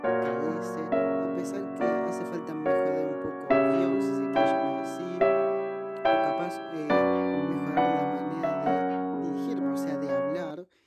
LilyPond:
<<
  \new Staff \with { instrumentName = "Grand piano" } { \time 4/4 \key fis \phrygian \tempo 4 = 69 << { cis''4 e''4 d''4 cis''8. r16 | e''4 g''4 e''4 g''4 | d''4 fis''8. e''16 fis''4. cis''8 | } \\ { <fis' ais'>4 <ais' cis''>4 <fis' ais'>4 <fis' ais'>4 | <g' cis''>4 <cis'' e''>4 <g' cis''>4 <cis'' e''>4 | <fis' b'>4 <b' d''>4 <ais' cis''>2 | } >> }
  \new Staff \with { instrumentName = "Grand piano" } { \clef bass \time 4/4 \key fis \phrygian ais,8 fis8 cis4 ais4 cis'4 | cis8 g8 e'4 g4 e'4 | fis,8 d8 d'4 fis,8 cis8 cis'4 | }
>>